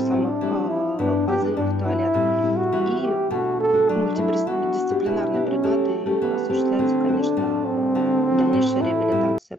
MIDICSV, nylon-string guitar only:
0, 0, Header, 1, 2, 480
1, 0, Start_track
1, 0, Tempo, 580271
1, 1778, Time_signature, 4, 2, 24, 8
1, 7761, End_track
2, 0, Start_track
2, 0, Title_t, "Nylon-string guitar"
2, 0, Program_c, 0, 24
2, 0, Note_on_c, 0, 45, 69
2, 0, Note_on_c, 0, 55, 55
2, 0, Note_on_c, 0, 60, 58
2, 0, Note_on_c, 0, 64, 71
2, 84, Note_off_c, 0, 55, 0
2, 85, Note_off_c, 0, 60, 0
2, 91, Note_off_c, 0, 64, 0
2, 93, Note_on_c, 0, 55, 52
2, 96, Note_on_c, 0, 60, 59
2, 101, Note_on_c, 0, 64, 65
2, 237, Note_off_c, 0, 55, 0
2, 237, Note_off_c, 0, 60, 0
2, 240, Note_off_c, 0, 64, 0
2, 315, Note_off_c, 0, 45, 0
2, 341, Note_on_c, 0, 52, 73
2, 345, Note_on_c, 0, 55, 54
2, 345, Note_on_c, 0, 60, 56
2, 349, Note_on_c, 0, 64, 65
2, 650, Note_off_c, 0, 55, 0
2, 651, Note_off_c, 0, 60, 0
2, 652, Note_off_c, 0, 64, 0
2, 796, Note_off_c, 0, 52, 0
2, 817, Note_on_c, 0, 43, 72
2, 820, Note_on_c, 0, 52, 52
2, 822, Note_on_c, 0, 59, 60
2, 828, Note_on_c, 0, 62, 65
2, 1020, Note_off_c, 0, 52, 0
2, 1021, Note_off_c, 0, 59, 0
2, 1024, Note_off_c, 0, 62, 0
2, 1052, Note_on_c, 0, 52, 59
2, 1058, Note_on_c, 0, 59, 65
2, 1060, Note_on_c, 0, 62, 65
2, 1137, Note_off_c, 0, 52, 0
2, 1138, Note_off_c, 0, 59, 0
2, 1140, Note_off_c, 0, 62, 0
2, 1163, Note_on_c, 0, 52, 60
2, 1166, Note_on_c, 0, 59, 60
2, 1171, Note_on_c, 0, 62, 72
2, 1274, Note_off_c, 0, 43, 0
2, 1296, Note_on_c, 0, 43, 71
2, 1492, Note_off_c, 0, 52, 0
2, 1493, Note_off_c, 0, 59, 0
2, 1496, Note_off_c, 0, 62, 0
2, 1528, Note_on_c, 0, 52, 59
2, 1531, Note_on_c, 0, 59, 59
2, 1535, Note_on_c, 0, 62, 63
2, 1687, Note_off_c, 0, 52, 0
2, 1688, Note_off_c, 0, 59, 0
2, 1691, Note_off_c, 0, 62, 0
2, 1753, Note_off_c, 0, 43, 0
2, 1772, Note_on_c, 0, 45, 71
2, 1775, Note_on_c, 0, 55, 55
2, 1778, Note_on_c, 0, 60, 65
2, 1783, Note_on_c, 0, 64, 65
2, 1977, Note_off_c, 0, 55, 0
2, 1980, Note_off_c, 0, 60, 0
2, 1980, Note_off_c, 0, 64, 0
2, 2010, Note_on_c, 0, 55, 57
2, 2015, Note_on_c, 0, 60, 57
2, 2016, Note_on_c, 0, 64, 66
2, 2216, Note_off_c, 0, 55, 0
2, 2217, Note_off_c, 0, 60, 0
2, 2218, Note_off_c, 0, 64, 0
2, 2231, Note_off_c, 0, 45, 0
2, 2254, Note_on_c, 0, 52, 72
2, 2256, Note_on_c, 0, 55, 58
2, 2259, Note_on_c, 0, 60, 56
2, 2262, Note_on_c, 0, 64, 68
2, 2698, Note_off_c, 0, 55, 0
2, 2700, Note_off_c, 0, 60, 0
2, 2701, Note_off_c, 0, 64, 0
2, 2712, Note_off_c, 0, 52, 0
2, 2734, Note_on_c, 0, 47, 72
2, 2736, Note_on_c, 0, 57, 56
2, 2738, Note_on_c, 0, 62, 55
2, 2741, Note_on_c, 0, 66, 67
2, 3058, Note_off_c, 0, 57, 0
2, 3059, Note_off_c, 0, 62, 0
2, 3060, Note_off_c, 0, 66, 0
2, 3084, Note_on_c, 0, 57, 54
2, 3088, Note_on_c, 0, 62, 62
2, 3094, Note_on_c, 0, 66, 72
2, 3192, Note_off_c, 0, 47, 0
2, 3220, Note_on_c, 0, 54, 73
2, 3413, Note_off_c, 0, 57, 0
2, 3415, Note_off_c, 0, 62, 0
2, 3416, Note_off_c, 0, 66, 0
2, 3456, Note_on_c, 0, 57, 66
2, 3461, Note_on_c, 0, 62, 64
2, 3463, Note_on_c, 0, 66, 64
2, 3612, Note_off_c, 0, 57, 0
2, 3613, Note_off_c, 0, 62, 0
2, 3615, Note_off_c, 0, 66, 0
2, 3675, Note_off_c, 0, 54, 0
2, 3697, Note_on_c, 0, 52, 76
2, 3701, Note_on_c, 0, 59, 52
2, 3701, Note_on_c, 0, 62, 58
2, 4020, Note_off_c, 0, 59, 0
2, 4021, Note_off_c, 0, 62, 0
2, 4053, Note_on_c, 0, 59, 61
2, 4055, Note_on_c, 0, 62, 57
2, 4061, Note_on_c, 0, 67, 68
2, 4153, Note_off_c, 0, 52, 0
2, 4186, Note_on_c, 0, 47, 74
2, 4377, Note_off_c, 0, 59, 0
2, 4378, Note_off_c, 0, 62, 0
2, 4380, Note_off_c, 0, 67, 0
2, 4413, Note_on_c, 0, 59, 60
2, 4417, Note_on_c, 0, 62, 51
2, 4420, Note_on_c, 0, 67, 67
2, 4557, Note_off_c, 0, 59, 0
2, 4558, Note_off_c, 0, 62, 0
2, 4560, Note_off_c, 0, 67, 0
2, 4638, Note_off_c, 0, 47, 0
2, 4661, Note_on_c, 0, 52, 71
2, 4663, Note_on_c, 0, 57, 59
2, 4665, Note_on_c, 0, 61, 55
2, 4670, Note_on_c, 0, 67, 68
2, 4981, Note_off_c, 0, 57, 0
2, 4983, Note_off_c, 0, 61, 0
2, 4985, Note_off_c, 0, 67, 0
2, 5010, Note_on_c, 0, 57, 62
2, 5014, Note_on_c, 0, 61, 64
2, 5018, Note_on_c, 0, 67, 67
2, 5116, Note_off_c, 0, 52, 0
2, 5142, Note_on_c, 0, 52, 75
2, 5336, Note_off_c, 0, 57, 0
2, 5338, Note_off_c, 0, 61, 0
2, 5339, Note_off_c, 0, 67, 0
2, 5371, Note_on_c, 0, 57, 65
2, 5377, Note_on_c, 0, 61, 65
2, 5377, Note_on_c, 0, 67, 67
2, 5576, Note_off_c, 0, 57, 0
2, 5577, Note_off_c, 0, 61, 0
2, 5579, Note_off_c, 0, 67, 0
2, 5596, Note_off_c, 0, 52, 0
2, 5617, Note_on_c, 0, 50, 77
2, 5618, Note_on_c, 0, 57, 58
2, 5619, Note_on_c, 0, 60, 62
2, 5622, Note_on_c, 0, 66, 62
2, 5819, Note_off_c, 0, 57, 0
2, 5821, Note_off_c, 0, 60, 0
2, 5822, Note_off_c, 0, 66, 0
2, 5853, Note_on_c, 0, 57, 57
2, 5856, Note_on_c, 0, 60, 60
2, 5860, Note_on_c, 0, 66, 61
2, 5997, Note_off_c, 0, 57, 0
2, 5999, Note_off_c, 0, 60, 0
2, 6000, Note_off_c, 0, 66, 0
2, 6074, Note_off_c, 0, 50, 0
2, 6094, Note_on_c, 0, 45, 74
2, 6097, Note_on_c, 0, 60, 56
2, 6098, Note_on_c, 0, 57, 57
2, 6103, Note_on_c, 0, 66, 62
2, 6540, Note_off_c, 0, 57, 0
2, 6541, Note_off_c, 0, 60, 0
2, 6542, Note_off_c, 0, 66, 0
2, 6553, Note_off_c, 0, 45, 0
2, 6577, Note_on_c, 0, 50, 68
2, 6580, Note_on_c, 0, 57, 62
2, 6582, Note_on_c, 0, 60, 60
2, 6586, Note_on_c, 0, 66, 64
2, 6804, Note_off_c, 0, 57, 0
2, 6806, Note_off_c, 0, 60, 0
2, 6807, Note_off_c, 0, 66, 0
2, 6924, Note_on_c, 0, 57, 58
2, 6928, Note_on_c, 0, 60, 61
2, 6933, Note_on_c, 0, 66, 70
2, 7035, Note_off_c, 0, 50, 0
2, 7056, Note_on_c, 0, 45, 74
2, 7254, Note_off_c, 0, 57, 0
2, 7257, Note_off_c, 0, 60, 0
2, 7258, Note_off_c, 0, 66, 0
2, 7292, Note_on_c, 0, 57, 69
2, 7298, Note_on_c, 0, 60, 62
2, 7300, Note_on_c, 0, 66, 71
2, 7452, Note_off_c, 0, 57, 0
2, 7452, Note_off_c, 0, 60, 0
2, 7455, Note_off_c, 0, 66, 0
2, 7515, Note_off_c, 0, 45, 0
2, 7541, Note_on_c, 0, 45, 74
2, 7541, Note_on_c, 0, 55, 59
2, 7543, Note_on_c, 0, 60, 61
2, 7547, Note_on_c, 0, 64, 64
2, 7742, Note_off_c, 0, 55, 0
2, 7744, Note_off_c, 0, 60, 0
2, 7745, Note_off_c, 0, 64, 0
2, 7761, Note_off_c, 0, 45, 0
2, 7761, End_track
0, 0, End_of_file